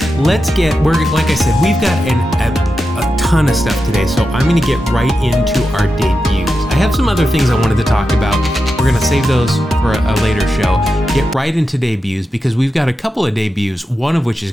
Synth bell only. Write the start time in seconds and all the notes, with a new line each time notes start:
Already playing: G5
0.94 C6
1.17 A#5
1.40 G#5
1.63 F5
1.87 G#5
2.09 A#5
2.33 G#5
3.02 G#5
3.25 A#5
4.63 C6
4.87 A#5
5.10 G#5
5.33 D#5
6.02 A#5
6.48 C6
6.94 D#6
8.33 C6
8.79 A#5
9.25 C6
9.71 A#5
10.64 G#5
11.10 A#5